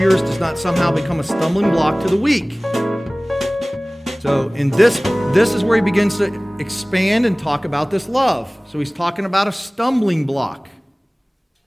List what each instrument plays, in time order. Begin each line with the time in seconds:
Already playing: upright bass A#1
0.00 grand piano C#5
0.10 grand piano G#3 A#3 C#4 E4, snare, hi-hat pedal
0.31 snare
0.43 upright bass E1, grand piano A#4, brush sweep
0.66 grand piano C#5
0.73 upright bass C#2, grand piano G#3 A#3 C5, snare, hi-hat pedal
0.78 grand piano C#4 E4 C#5
0.96 snare
1.08 upright bass D#2, brush sweep
1.29 grand piano G3 A#3 C#4 E4
1.41 snare, hi-hat pedal
1.53 upright bass E2
1.62 upright bass C#2, grand piano G3 A#3 C#4 E4
1.74 upright bass A#1, brush sweep
2.07 upright bass F2, snare, hi-hat pedal
2.28 snare
2.40 upright bass A#1, brush sweep
2.64 grand piano C#5
2.73 grand piano G#3 A#3 C#4 E4, snare, hi-hat pedal
3.06 upright bass E1, grand piano A#4, brush sweep
3.30 grand piano C#5
3.40 grand piano C#5, snare, hi-hat pedal
3.59 muted upright bass stroke, snare
3.73 upright bass D#2, brush sweep
4.06 snare, hi-hat pedal
4.26 grand piano G3 A#3 C#4 E4, snare
4.38 upright bass A#1, brush sweep
4.72 grand piano G3 A#3 C#4 E4, hi-hat pedal
4.83 snare
4.93 upright bass G1, snare
5.04 upright bass G#1, grand piano G#2 F#3 G#3 B3 B4, snare, floor tom, open hi-hat
5.38 grand piano D#4
5.46 grand piano G#4
5.54 grand piano B4
5.63 grand piano D#5
5.73 grand piano G#5
5.84 grand piano B5
5.96 grand piano D#6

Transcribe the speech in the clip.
yours does not somehow become a stumbling block to the weak. So in this, this is where he begins to expand and talk about this love. So he's talking about a stumbling block.